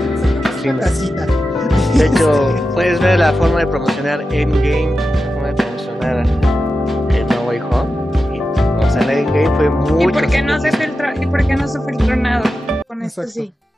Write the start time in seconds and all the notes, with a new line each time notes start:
Already playing: D2 C3 D3 G3 C4 E4 F4 G4 E5
0.00 closed hi-hat
0.24 kick
0.42 finger snap, snare, closed hi-hat
0.86 E2, kick, closed hi-hat
1.27 E4 C5, kick, closed hi-hat
1.55 D4 B4, muted upright bass stroke
1.69 A1 C4 A4, kick, snare, closed hi-hat
1.96 B3 G4, kick
2.13 G#1 G#3 A#3 F#4 A#4, finger snap, snare, closed hi-hat
2.18 C5
2.41 A#1
2.58 G#1, closed hi-hat
2.98 G1 D3 G3 B3 G4, closed hi-hat
3.02 B4 F5
3.27 snare
3.43 kick, snare, closed hi-hat
3.85 finger snap, snare, closed hi-hat
4.29 B1, closed hi-hat
4.53 G4, kick
4.71 B4, closed hi-hat
4.98 D5, snare
5.13 kick, snare, closed hi-hat
5.57 finger snap, snare, closed hi-hat
6.01 D#2, closed hi-hat
6.25 kick
6.40 D2 D3 C4 F4, kick, closed hi-hat
6.46 G4 E5
6.86 snare, closed hi-hat
7.10 kick
7.28 finger snap, snare, closed hi-hat
7.72 E2, kick, closed hi-hat
8.13 kick, closed hi-hat
8.40 F4 D5, muted upright bass stroke
8.55 A1 E5, kick, closed hi-hat
8.59 G4
8.82 A4 F5, kick
8.98 finger snap, snare, closed hi-hat
9.26 G1 C5 A5
9.40 D3 A3 C4, closed hi-hat
9.44 D2 F4 D5
9.85 D2, closed hi-hat
10.13 snare
10.28 kick, snare, closed hi-hat
10.71 finger snap, snare, closed hi-hat
11.15 F2, closed hi-hat
11.39 kick
11.56 D3, closed hi-hat
11.98 D2, kick, snare, closed hi-hat
12.42 finger snap, muted upright bass stroke, snare, closed hi-hat
12.69 D2 D5